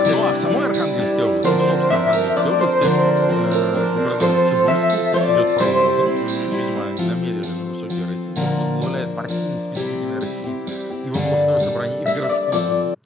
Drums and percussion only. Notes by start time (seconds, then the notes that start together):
0.05 tambourine
0.28 tambourine
0.40 tambourine
0.74 tambourine
1.20 tambourine
1.43 tambourine
1.78 tambourine
2.13 tambourine
2.36 tambourine
2.71 tambourine
2.82 tambourine
3.17 tambourine
3.51 tambourine
3.74 tambourine
4.09 tambourine
4.20 tambourine
4.55 tambourine
4.90 tambourine
5.13 tambourine
5.47 tambourine
5.58 tambourine
6.16 tambourine
6.28 tambourine
6.62 tambourine
6.97 tambourine
7.09 tambourine
7.43 tambourine
7.90 tambourine
8.01 tambourine
8.36 tambourine
8.47 tambourine
8.82 tambourine
9.28 tambourine
9.41 tambourine
9.75 tambourine
9.87 tambourine
10.21 tambourine
10.67 tambourine
10.80 tambourine
11.14 tambourine
11.49 tambourine
11.60 tambourine
11.83 tambourine
12.07 tambourine
12.29 tambourine
12.52 tambourine